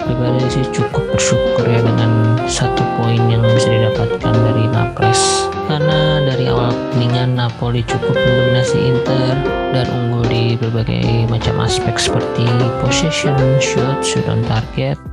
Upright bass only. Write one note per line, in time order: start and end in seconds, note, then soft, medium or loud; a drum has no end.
0.00 0.75 D#2 medium
1.18 1.57 F2 medium
1.58 1.96 D#2 medium
1.98 2.21 C#2 medium
2.24 muted upright bass stroke soft
2.38 2.75 C2 medium
2.77 3.15 F1 medium
3.16 3.54 G1 medium
3.56 3.94 C2 medium
3.94 4.33 A#1 medium
4.34 4.58 C#2 medium
4.60 muted upright bass stroke soft
4.73 4.97 C2 medium
4.99 muted upright bass stroke soft
5.13 5.37 D#2 medium
5.38 muted upright bass stroke soft
5.52 5.90 G2 medium
5.92 6.30 F2 medium
6.31 6.69 D#2 medium
6.71 7.09 C#2 medium
7.10 7.48 C2 medium
7.49 7.87 A#1 medium
7.88 8.26 D#2 medium
8.28 8.66 C2 medium
8.67 9.05 C#2 medium
9.06 9.44 D#2 medium
9.45 9.69 F2 medium
9.71 muted upright bass stroke soft
9.85 10.08 G2 medium
10.10 muted upright bass stroke soft
10.24 10.62 F2 medium
10.63 11.01 G2 medium
11.02 11.26 C2 medium
11.41 11.65 D2 medium
11.67 muted upright bass stroke soft
11.81 12.19 G1 medium
12.20 12.58 B1 medium
12.59 12.98 C2 medium
12.98 13.37 D2 medium
13.38 13.76 D#2 medium
13.77 14.15 F2 medium
14.17 14.41 G2 medium
14.42 muted upright bass stroke soft
14.55 14.79 D2 medium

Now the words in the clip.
pribadi sih cukup bersyukur ya dengan satu poin yang bisa didapatkan dari Naples. Karena dari awal pertandingan Napoli cukup mendominasi Inter dan unggul di berbagai macam aspek seperti possession, shoot, shoot on target,